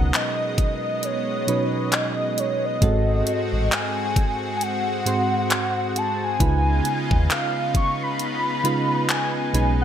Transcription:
Already playing: sub bass C#2, synth keys B2 F#3 C#4 D#4 A#4, analog synth pad G#3 B3 D#5, soft synth lead F#5
0.14 soft synth lead D#5, clap, closed hi-hat
0.58 kick, closed hi-hat
1.03 soft synth lead C#5, closed hi-hat
1.47 synth keys B2 F#3 C#4 D#4 B4, closed hi-hat
1.92 soft synth lead D#5, clap, closed hi-hat
2.38 soft synth lead C#5, closed hi-hat
2.65 soft synth lead D#5
2.81 sub bass G#1, synth keys G#2 G#3 C4 F#4 A4, analog synth pad G#3 C4 F#4, kick, closed hi-hat
3.27 closed hi-hat
3.53 sub bass A1
3.72 soft synth lead G#5, clap, closed hi-hat
4.16 kick, closed hi-hat
4.57 soft synth lead G#5
4.61 soft synth lead F#5, closed hi-hat
5.05 synth keys G#2 G#3 C4 F#4 C5, closed hi-hat
5.50 clap, closed hi-hat
5.96 soft synth lead A5, closed hi-hat
6.24 soft synth lead G#5
6.39 sub bass C#2, synth keys C#3 G#3 D#4 F4 B4, analog synth pad C#3 B3 D#4 F4, kick, closed hi-hat
6.85 closed hi-hat
7.11 sub bass D#2, kick
7.30 soft synth lead F5, clap, closed hi-hat
7.75 soft synth lead C#6, kick, closed hi-hat
8.03 soft synth lead B5
8.19 closed hi-hat
8.64 synth keys C#3 G#3 D#4 F4 B4, closed hi-hat
9.09 soft synth lead G#5, clap, closed hi-hat
9.53 sub bass B1, synth keys B2 G#3 C#4 D#4 B4, analog synth pad G#3, soft synth lead G#5, closed hi-hat

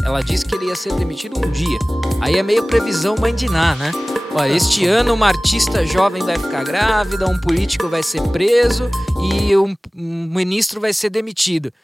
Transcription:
0.00 sub bass A1
0.07 shaker
0.21 finger snap, closed hi-hat, shaker
0.29 fm electric piano C4 D4 F4 G4 A4, kick, closed hi-hat, shaker
0.45 sub bass A1, closed hi-hat, shaker
0.52 synth bell D6, cross-stick, closed hi-hat, shaker
0.67 synth bell D6, shaker
0.75 finger snap, closed hi-hat, shaker
0.90 sub bass F1, fm electric piano C4 D4 F4 G4 A4, closed hi-hat, shaker
0.98 fm electric piano D4 F4 A#4, kick, shaker
1.12 shaker
1.20 finger snap, closed hi-hat, shaker
1.35 sub bass A#1, fm electric piano C4 D4 F4 G4 A#4, closed hi-hat, shaker
1.43 cross-stick, shaker
1.58 shaker
1.66 synth bell C6, closed hi-hat, shaker
1.81 sub bass D2, kick, closed hi-hat, shaker
1.88 fm electric piano C4 D4 F4 G4 A#4, shaker
2.03 fm electric piano C4 D4 F4 G4 A#4, finger snap, closed hi-hat, shaker
2.11 kick, closed hi-hat, shaker
2.26 sub bass D2, cross-stick, closed hi-hat, shaker
2.33 cross-stick, closed hi-hat, shaker
2.48 shaker
2.57 fm electric piano C4 D4 F4 G4 A#4, synth bell D6, closed hi-hat, shaker
2.72 sub bass C2, fm electric piano C4 D4 F4 G4 A#4, synth bell D6, finger snap, closed hi-hat, shaker
2.79 fm electric piano C4 D4 F4 G4 A#4, synth bell F6, noise sweep, shaker
2.94 synth bell F6, cross-stick, shaker
3.02 finger snap, closed hi-hat, shaker
3.17 sub bass C2, fm electric piano C4 D4 F4 G4 C5, kick, closed hi-hat, shaker
3.24 cross-stick, shaker
3.40 closed hi-hat, shaker
3.48 synth bell D6, closed hi-hat, shaker
3.62 sub bass F2, synth bell D6, kick, closed hi-hat, shaker
3.70 shaker
3.85 finger snap, closed hi-hat, shaker
3.93 fm electric piano C4 D4 F4 G4 A#4, synth bell D6, closed hi-hat, shaker
4.08 fm electric piano C4 D4 F4 G4 A#4, closed hi-hat, shaker
4.15 cross-stick, closed hi-hat, shaker
4.31 fm electric piano C4 D4 F4 G4 A#4, shaker
4.38 synth bell A#5, finger snap, closed hi-hat, shaker
4.53 closed hi-hat, shaker
4.61 fm electric piano A#3 D4 F4 G4 A4, kick, shaker
4.76 shaker
4.83 finger snap, closed hi-hat, shaker
4.99 sub bass G1, fm electric piano A#3 D4 F4 G4 A4, closed hi-hat, shaker
5.07 cross-stick, shaker
5.21 shaker
5.29 synth bell C6, closed hi-hat, shaker
5.44 sub bass A#1, kick, closed hi-hat, shaker
5.52 fm electric piano A#3 D4 F4 G4 A4, shaker
5.67 fm electric piano A#3 D4 F4 G4 A4, finger snap, closed hi-hat, shaker
5.75 kick, closed hi-hat, shaker
5.90 sub bass A#1, cross-stick, closed hi-hat, shaker
5.97 cross-stick, closed hi-hat, shaker
6.13 shaker
6.20 fm electric piano A#3 D4 F4 G4 A4, synth bell D6, closed hi-hat, shaker
6.35 sub bass G1, fm electric piano A#3 D4 F4 G4 A4, synth bell D6, finger snap, closed hi-hat, shaker
6.43 fm electric piano C4 D4 F4 G4 A4, synth bell F6, shaker
6.58 synth bell F6, cross-stick, shaker
6.66 synth bell G6, finger snap, closed hi-hat, shaker
6.81 sub bass F1, fm electric piano C4 D4 F4 G4 C5, synth bell G6, kick, closed hi-hat, shaker
6.88 cross-stick, shaker
7.04 closed hi-hat, shaker
7.11 synth bell F6, closed hi-hat, shaker
7.26 sub bass A1, kick, closed hi-hat, shaker
7.34 shaker
7.49 finger snap, closed hi-hat, shaker
7.57 fm electric piano C4 D4 F4 G4 A4, kick, closed hi-hat, shaker
7.72 sub bass A1, closed hi-hat, shaker
7.79 synth bell D6, cross-stick, closed hi-hat, shaker
7.95 synth bell D6, shaker
8.02 finger snap, closed hi-hat, shaker
8.17 sub bass F1, fm electric piano C4 D4 F4 G4 A4, closed hi-hat, shaker
8.24 fm electric piano C4 D4 F4 A#4, kick, shaker
8.40 shaker
8.48 finger snap, closed hi-hat, shaker
8.62 sub bass A#1, fm electric piano C4 D4 F4 G4 A#4, closed hi-hat, shaker
8.70 cross-stick, shaker
8.86 shaker
8.93 synth bell C6, closed hi-hat, shaker
9.08 sub bass D2, kick, closed hi-hat, shaker
9.16 fm electric piano C4 D4 F4 G4 A#4, shaker
9.31 fm electric piano C4 D4 F4 G4 A#4, finger snap, closed hi-hat, shaker
9.38 kick, closed hi-hat, shaker

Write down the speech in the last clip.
Ela disse que ele ia ser demitido um dia. Aí é meio previsão mandiná, né? Olha, é, este ano uma artista jovem vai ficar grávida, um político vai ser preso e um, um ministro vai ser demitido.